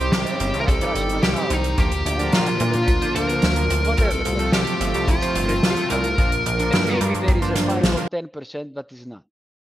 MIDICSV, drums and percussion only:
0, 0, Header, 1, 2, 480
1, 0, Start_track
1, 0, Tempo, 550459
1, 1552, Time_signature, 4, 2, 24, 8
1, 7046, End_track
2, 0, Start_track
2, 0, Title_t, "Drums"
2, 104, Note_on_c, 9, 38, 105
2, 111, Note_on_c, 9, 42, 67
2, 191, Note_off_c, 9, 38, 0
2, 198, Note_off_c, 9, 42, 0
2, 231, Note_on_c, 9, 42, 59
2, 318, Note_off_c, 9, 42, 0
2, 349, Note_on_c, 9, 42, 96
2, 436, Note_off_c, 9, 42, 0
2, 469, Note_on_c, 9, 42, 50
2, 557, Note_off_c, 9, 42, 0
2, 591, Note_on_c, 9, 36, 115
2, 597, Note_on_c, 9, 42, 79
2, 679, Note_off_c, 9, 36, 0
2, 684, Note_off_c, 9, 42, 0
2, 707, Note_on_c, 9, 42, 55
2, 794, Note_off_c, 9, 42, 0
2, 832, Note_on_c, 9, 42, 89
2, 919, Note_off_c, 9, 42, 0
2, 954, Note_on_c, 9, 42, 50
2, 1041, Note_off_c, 9, 42, 0
2, 1070, Note_on_c, 9, 38, 114
2, 1070, Note_on_c, 9, 42, 71
2, 1157, Note_off_c, 9, 38, 0
2, 1157, Note_off_c, 9, 42, 0
2, 1188, Note_on_c, 9, 42, 51
2, 1275, Note_off_c, 9, 42, 0
2, 1311, Note_on_c, 9, 42, 97
2, 1398, Note_off_c, 9, 42, 0
2, 1431, Note_on_c, 9, 42, 57
2, 1518, Note_off_c, 9, 42, 0
2, 1550, Note_on_c, 9, 42, 66
2, 1551, Note_on_c, 9, 36, 114
2, 1637, Note_off_c, 9, 42, 0
2, 1638, Note_off_c, 9, 36, 0
2, 1671, Note_on_c, 9, 42, 55
2, 1758, Note_off_c, 9, 42, 0
2, 1798, Note_on_c, 9, 42, 87
2, 1886, Note_off_c, 9, 42, 0
2, 1913, Note_on_c, 9, 42, 55
2, 2000, Note_off_c, 9, 42, 0
2, 2027, Note_on_c, 9, 42, 66
2, 2032, Note_on_c, 9, 38, 110
2, 2114, Note_off_c, 9, 42, 0
2, 2119, Note_off_c, 9, 38, 0
2, 2148, Note_on_c, 9, 42, 54
2, 2235, Note_off_c, 9, 42, 0
2, 2266, Note_on_c, 9, 42, 92
2, 2353, Note_off_c, 9, 42, 0
2, 2385, Note_on_c, 9, 42, 50
2, 2472, Note_off_c, 9, 42, 0
2, 2509, Note_on_c, 9, 36, 117
2, 2509, Note_on_c, 9, 42, 69
2, 2596, Note_off_c, 9, 42, 0
2, 2597, Note_off_c, 9, 36, 0
2, 2633, Note_on_c, 9, 42, 56
2, 2720, Note_off_c, 9, 42, 0
2, 2754, Note_on_c, 9, 42, 91
2, 2841, Note_off_c, 9, 42, 0
2, 2872, Note_on_c, 9, 42, 53
2, 2959, Note_off_c, 9, 42, 0
2, 2983, Note_on_c, 9, 42, 76
2, 2989, Note_on_c, 9, 38, 107
2, 3070, Note_off_c, 9, 42, 0
2, 3076, Note_off_c, 9, 38, 0
2, 3105, Note_on_c, 9, 42, 59
2, 3192, Note_off_c, 9, 42, 0
2, 3230, Note_on_c, 9, 42, 95
2, 3317, Note_off_c, 9, 42, 0
2, 3354, Note_on_c, 9, 42, 54
2, 3441, Note_off_c, 9, 42, 0
2, 3467, Note_on_c, 9, 42, 72
2, 3473, Note_on_c, 9, 36, 117
2, 3554, Note_off_c, 9, 42, 0
2, 3560, Note_off_c, 9, 36, 0
2, 3581, Note_on_c, 9, 42, 55
2, 3668, Note_off_c, 9, 42, 0
2, 3709, Note_on_c, 9, 42, 91
2, 3796, Note_off_c, 9, 42, 0
2, 3829, Note_on_c, 9, 42, 51
2, 3916, Note_off_c, 9, 42, 0
2, 3944, Note_on_c, 9, 38, 110
2, 3950, Note_on_c, 9, 42, 68
2, 4031, Note_off_c, 9, 38, 0
2, 4037, Note_off_c, 9, 42, 0
2, 4072, Note_on_c, 9, 42, 54
2, 4159, Note_off_c, 9, 42, 0
2, 4193, Note_on_c, 9, 42, 102
2, 4280, Note_off_c, 9, 42, 0
2, 4310, Note_on_c, 9, 42, 54
2, 4397, Note_off_c, 9, 42, 0
2, 4426, Note_on_c, 9, 36, 109
2, 4431, Note_on_c, 9, 42, 76
2, 4513, Note_off_c, 9, 36, 0
2, 4518, Note_off_c, 9, 42, 0
2, 4555, Note_on_c, 9, 42, 59
2, 4642, Note_off_c, 9, 42, 0
2, 4669, Note_on_c, 9, 42, 96
2, 4756, Note_off_c, 9, 42, 0
2, 4786, Note_on_c, 9, 42, 56
2, 4873, Note_off_c, 9, 42, 0
2, 4909, Note_on_c, 9, 38, 114
2, 4914, Note_on_c, 9, 42, 81
2, 4996, Note_off_c, 9, 38, 0
2, 5001, Note_off_c, 9, 42, 0
2, 5027, Note_on_c, 9, 42, 50
2, 5115, Note_off_c, 9, 42, 0
2, 5145, Note_on_c, 9, 42, 94
2, 5232, Note_off_c, 9, 42, 0
2, 5266, Note_on_c, 9, 42, 51
2, 5353, Note_off_c, 9, 42, 0
2, 5391, Note_on_c, 9, 36, 117
2, 5391, Note_on_c, 9, 42, 71
2, 5478, Note_off_c, 9, 36, 0
2, 5478, Note_off_c, 9, 42, 0
2, 5512, Note_on_c, 9, 42, 57
2, 5599, Note_off_c, 9, 42, 0
2, 5635, Note_on_c, 9, 42, 96
2, 5722, Note_off_c, 9, 42, 0
2, 5751, Note_on_c, 9, 42, 53
2, 5838, Note_off_c, 9, 42, 0
2, 5864, Note_on_c, 9, 42, 79
2, 5873, Note_on_c, 9, 38, 107
2, 5951, Note_off_c, 9, 42, 0
2, 5960, Note_off_c, 9, 38, 0
2, 5986, Note_on_c, 9, 42, 58
2, 6074, Note_off_c, 9, 42, 0
2, 6111, Note_on_c, 9, 42, 108
2, 6198, Note_off_c, 9, 42, 0
2, 6231, Note_on_c, 9, 42, 57
2, 6318, Note_off_c, 9, 42, 0
2, 6348, Note_on_c, 9, 42, 74
2, 6350, Note_on_c, 9, 36, 127
2, 6435, Note_off_c, 9, 42, 0
2, 6437, Note_off_c, 9, 36, 0
2, 6471, Note_on_c, 9, 42, 53
2, 6558, Note_off_c, 9, 42, 0
2, 6584, Note_on_c, 9, 38, 58
2, 6589, Note_on_c, 9, 42, 101
2, 6671, Note_off_c, 9, 38, 0
2, 6676, Note_off_c, 9, 42, 0
2, 6710, Note_on_c, 9, 42, 58
2, 6797, Note_off_c, 9, 42, 0
2, 6832, Note_on_c, 9, 38, 104
2, 6832, Note_on_c, 9, 42, 68
2, 6919, Note_off_c, 9, 38, 0
2, 6920, Note_off_c, 9, 42, 0
2, 6952, Note_on_c, 9, 42, 49
2, 7039, Note_off_c, 9, 42, 0
2, 7046, End_track
0, 0, End_of_file